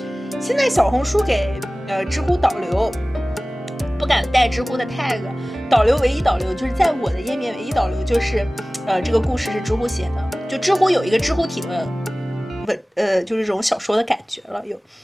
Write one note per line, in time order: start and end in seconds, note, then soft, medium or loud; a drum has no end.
0.00 0.75 C3 medium
0.00 7.67 C3 medium
0.00 0.72 G3 medium
0.00 1.19 G3 medium
0.00 0.29 C4 medium
0.00 7.67 C4 medium
0.00 0.34 D4 medium
0.00 1.22 D4 medium
0.00 0.32 F4 medium
0.00 0.72 F4 medium
0.00 0.28 C5 loud
0.00 0.32 D5 medium
0.32 0.74 D4 medium
0.32 0.85 F4 medium
0.32 0.73 D5 medium
0.32 closed hi-hat medium
0.75 1.54 C2 loud
0.75 3.79 C3 medium
0.75 3.76 C3 medium
0.75 3.77 A3 soft
0.75 1.17 D#4 medium
0.75 3.77 G4 medium
0.75 3.77 D5 medium
0.75 1.21 D#5 medium
0.75 kick loud
0.75 closed hi-hat medium
1.19 2.92 D#3 medium
1.19 1.31 G4 medium
1.19 1.29 G5 medium
1.19 closed hi-hat medium
1.62 2.49 A3 medium
1.62 2.47 G4 medium
1.62 2.52 G5 medium
1.62 cross-stick loud
1.62 closed hi-hat medium
2.07 2.45 D2 loud
2.07 4.26 D4 medium
2.28 kick medium
2.28 cross-stick medium
2.50 3.36 A3 medium
2.50 3.12 F4 medium
2.50 3.11 F5 medium
2.50 closed hi-hat medium
2.72 kick medium
2.93 3.32 C2 medium
2.93 3.89 D#3 medium
2.93 closed hi-hat medium
3.15 3.77 D#4 medium
3.15 3.82 D#5 medium
3.37 5.10 A3 medium
3.37 cross-stick loud
3.37 closed hi-hat medium
3.79 4.58 C2 medium
3.79 4.22 C3 medium
3.79 7.24 D3 medium
3.79 7.24 F3 medium
3.79 4.23 C4 medium
3.79 4.15 D4 medium
3.79 7.67 F4 medium
3.79 4.14 D5 medium
3.79 kick loud
3.79 closed hi-hat medium
4.16 4.23 D5 medium
4.23 7.71 C3 medium
4.23 4.65 C4 medium
4.23 4.68 C5 medium
4.23 closed hi-hat medium
4.66 4.76 C3 soft
4.66 6.40 F3 medium
4.66 5.08 A#3 medium
4.66 5.11 A#4 medium
4.66 closed hi-hat medium
4.89 5.48 C3 medium
5.10 5.97 A3 medium
5.10 6.37 A3 medium
5.10 6.44 A4 medium
5.10 cross-stick loud
5.10 closed hi-hat medium
5.54 5.63 D2 soft
5.54 7.28 D4 medium
5.76 5.96 D2 medium
5.76 kick medium
5.76 cross-stick medium
5.97 6.36 C2 loud
5.97 6.84 A3 medium
5.97 kick medium
5.97 closed hi-hat medium
6.20 kick medium
6.40 7.80 F3 medium
6.40 7.24 C4 medium
6.40 7.30 C5 loud
6.40 kick loud
6.40 closed hi-hat medium
6.63 6.82 A#1 medium
6.84 8.18 A3 medium
6.84 cross-stick loud
6.84 closed hi-hat medium
7.06 kick loud
7.27 8.18 D4 medium
7.27 7.69 D4 medium
7.27 7.68 D5 medium
7.27 closed hi-hat medium
7.71 8.49 C2 loud
7.71 11.16 C3 medium
7.71 11.18 C3 medium
7.71 11.16 A3 medium
7.71 11.16 C4 medium
7.71 8.13 D#4 medium
7.71 8.16 D#5 medium
7.71 kick loud
7.71 closed hi-hat medium
8.14 9.89 D#3 medium
8.14 9.42 G4 medium
8.14 9.41 G5 loud
8.14 closed hi-hat medium
8.58 9.44 A3 medium
8.58 cross-stick loud
8.58 closed hi-hat medium
9.02 9.41 D#2 medium
9.02 10.29 A3 medium
9.02 10.76 D4 medium
9.02 10.29 D4 medium
9.02 10.28 D#4 medium
9.23 kick medium
9.23 cross-stick medium
9.45 10.32 A3 medium
9.45 10.29 G4 medium
9.45 10.28 G5 loud
9.45 closed hi-hat medium
9.68 kick medium
9.89 10.28 D2 medium
9.89 closed hi-hat medium
10.32 11.28 A3 medium
10.32 11.16 D#4 medium
10.32 11.22 D#5 medium
10.32 cross-stick loud
10.32 closed hi-hat medium
10.75 12.07 D4 medium
10.75 closed hi-hat medium
11.18 11.39 C2 loud
11.18 12.65 C3 medium
11.18 11.77 F3 medium
11.18 11.78 A3 soft
11.18 12.65 C4 medium
11.18 11.78 C4 medium
11.18 12.65 D4 medium
11.18 12.65 F4 medium
11.18 12.65 A4 medium
11.18 12.65 D5 medium
11.18 kick loud
11.18 closed hi-hat medium
11.62 11.71 C3 soft
11.62 12.65 G3 medium
11.62 closed hi-hat medium
11.85 12.43 C3 medium
12.06 12.65 D4 medium
12.06 cross-stick loud
12.06 closed hi-hat medium
12.50 12.59 C2 soft
12.50 12.65 F4 medium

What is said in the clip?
现在小红书给呃知乎导流，不敢带知乎的 tag，导流唯一导流就是在我的页面唯一导流就是呃这个故事是知乎写的，就知乎有一个知乎体的文呃就是这种小说的感觉了，有